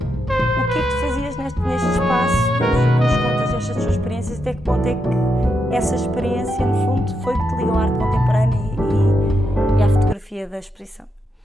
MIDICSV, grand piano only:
0, 0, Header, 1, 2, 480
1, 0, Start_track
1, 0, Tempo, 386598
1, 986, Time_signature, 3, 2, 24, 8
1, 12572, End_track
2, 0, Start_track
2, 0, Title_t, "Grand piano"
2, 0, Program_c, 0, 0
2, 2258, Note_on_c, 0, 53, 68
2, 2264, Note_on_c, 0, 58, 61
2, 2266, Note_on_c, 0, 63, 58
2, 2273, Note_on_c, 0, 68, 65
2, 2275, Note_on_c, 0, 73, 68
2, 2873, Note_off_c, 0, 53, 0
2, 2876, Note_off_c, 0, 58, 0
2, 2876, Note_off_c, 0, 63, 0
2, 2880, Note_off_c, 0, 68, 0
2, 2881, Note_off_c, 0, 73, 0
2, 3221, Note_on_c, 0, 61, 67
2, 3223, Note_on_c, 0, 56, 68
2, 3224, Note_on_c, 0, 51, 68
2, 3232, Note_on_c, 0, 71, 84
2, 3233, Note_on_c, 0, 66, 67
2, 3834, Note_off_c, 0, 61, 0
2, 3835, Note_off_c, 0, 51, 0
2, 3835, Note_off_c, 0, 56, 0
2, 3840, Note_off_c, 0, 66, 0
2, 3840, Note_off_c, 0, 71, 0
2, 3856, Note_on_c, 0, 51, 59
2, 3861, Note_on_c, 0, 56, 51
2, 3868, Note_on_c, 0, 66, 54
2, 3869, Note_on_c, 0, 61, 54
2, 3874, Note_on_c, 0, 71, 60
2, 4143, Note_off_c, 0, 51, 0
2, 4145, Note_off_c, 0, 56, 0
2, 4148, Note_off_c, 0, 66, 0
2, 4149, Note_off_c, 0, 61, 0
2, 4151, Note_off_c, 0, 71, 0
2, 4660, Note_on_c, 0, 53, 62
2, 4666, Note_on_c, 0, 63, 60
2, 4670, Note_on_c, 0, 58, 58
2, 4673, Note_on_c, 0, 68, 63
2, 4678, Note_on_c, 0, 73, 77
2, 4810, Note_off_c, 0, 53, 0
2, 4813, Note_off_c, 0, 63, 0
2, 4815, Note_off_c, 0, 58, 0
2, 4816, Note_off_c, 0, 68, 0
2, 4819, Note_off_c, 0, 73, 0
2, 5793, Note_on_c, 0, 54, 64
2, 5796, Note_on_c, 0, 59, 58
2, 5800, Note_on_c, 0, 64, 65
2, 5800, Note_on_c, 0, 69, 62
2, 5806, Note_on_c, 0, 74, 72
2, 6070, Note_off_c, 0, 54, 0
2, 6071, Note_off_c, 0, 59, 0
2, 6073, Note_off_c, 0, 69, 0
2, 6074, Note_off_c, 0, 64, 0
2, 6077, Note_off_c, 0, 74, 0
2, 6270, Note_on_c, 0, 54, 66
2, 6271, Note_on_c, 0, 59, 54
2, 6273, Note_on_c, 0, 64, 52
2, 6274, Note_on_c, 0, 74, 69
2, 6276, Note_on_c, 0, 69, 57
2, 6744, Note_on_c, 0, 55, 56
2, 6746, Note_off_c, 0, 54, 0
2, 6746, Note_on_c, 0, 60, 49
2, 6747, Note_off_c, 0, 59, 0
2, 6748, Note_off_c, 0, 64, 0
2, 6749, Note_off_c, 0, 69, 0
2, 6749, Note_off_c, 0, 74, 0
2, 6754, Note_on_c, 0, 66, 51
2, 6759, Note_on_c, 0, 71, 58
2, 7081, Note_on_c, 0, 76, 69
2, 7207, Note_off_c, 0, 55, 0
2, 7208, Note_off_c, 0, 60, 0
2, 7211, Note_on_c, 0, 54, 53
2, 7212, Note_off_c, 0, 66, 0
2, 7214, Note_off_c, 0, 71, 0
2, 7219, Note_on_c, 0, 59, 55
2, 7225, Note_on_c, 0, 64, 54
2, 7231, Note_off_c, 0, 76, 0
2, 7235, Note_on_c, 0, 69, 61
2, 7270, Note_on_c, 0, 74, 61
2, 7550, Note_off_c, 0, 74, 0
2, 7680, Note_off_c, 0, 54, 0
2, 7684, Note_off_c, 0, 59, 0
2, 7687, Note_off_c, 0, 64, 0
2, 7692, Note_off_c, 0, 69, 0
2, 7707, Note_on_c, 0, 55, 50
2, 7711, Note_on_c, 0, 60, 49
2, 7715, Note_on_c, 0, 66, 48
2, 7720, Note_on_c, 0, 71, 58
2, 7986, Note_off_c, 0, 55, 0
2, 7988, Note_off_c, 0, 60, 0
2, 7990, Note_off_c, 0, 66, 0
2, 7993, Note_off_c, 0, 71, 0
2, 8039, Note_on_c, 0, 79, 86
2, 8172, Note_on_c, 0, 52, 57
2, 8180, Note_on_c, 0, 57, 49
2, 8184, Note_on_c, 0, 62, 45
2, 8187, Note_on_c, 0, 67, 62
2, 8190, Note_off_c, 0, 79, 0
2, 8214, Note_on_c, 0, 78, 68
2, 8459, Note_off_c, 0, 52, 0
2, 8463, Note_off_c, 0, 57, 0
2, 8464, Note_off_c, 0, 62, 0
2, 8466, Note_off_c, 0, 67, 0
2, 8502, Note_off_c, 0, 78, 0
2, 8986, Note_on_c, 0, 83, 89
2, 9143, Note_off_c, 0, 83, 0
2, 9181, Note_on_c, 0, 81, 75
2, 9449, Note_on_c, 0, 54, 69
2, 9459, Note_on_c, 0, 59, 58
2, 9462, Note_on_c, 0, 64, 62
2, 9464, Note_on_c, 0, 69, 72
2, 9466, Note_off_c, 0, 81, 0
2, 9936, Note_on_c, 0, 83, 88
2, 10066, Note_off_c, 0, 54, 0
2, 10071, Note_off_c, 0, 59, 0
2, 10073, Note_off_c, 0, 64, 0
2, 10073, Note_off_c, 0, 69, 0
2, 10098, Note_off_c, 0, 83, 0
2, 10127, Note_on_c, 0, 81, 82
2, 10308, Note_off_c, 0, 81, 0
2, 10893, Note_on_c, 0, 52, 66
2, 10897, Note_on_c, 0, 57, 60
2, 10904, Note_on_c, 0, 62, 61
2, 10904, Note_on_c, 0, 67, 80
2, 11509, Note_off_c, 0, 52, 0
2, 11511, Note_off_c, 0, 57, 0
2, 11514, Note_off_c, 0, 62, 0
2, 11514, Note_off_c, 0, 67, 0
2, 11868, Note_on_c, 0, 57, 76
2, 11872, Note_on_c, 0, 62, 64
2, 11880, Note_on_c, 0, 67, 63
2, 11882, Note_on_c, 0, 72, 75
2, 12358, Note_on_c, 0, 78, 68
2, 12477, Note_off_c, 0, 57, 0
2, 12479, Note_off_c, 0, 62, 0
2, 12483, Note_off_c, 0, 67, 0
2, 12484, Note_off_c, 0, 72, 0
2, 12510, Note_off_c, 0, 78, 0
2, 12512, Note_on_c, 0, 57, 57
2, 12522, Note_on_c, 0, 63, 54
2, 12522, Note_on_c, 0, 68, 54
2, 12528, Note_on_c, 0, 71, 60
2, 12572, Note_off_c, 0, 57, 0
2, 12572, Note_off_c, 0, 63, 0
2, 12572, Note_off_c, 0, 68, 0
2, 12572, Note_off_c, 0, 71, 0
2, 12572, End_track
0, 0, End_of_file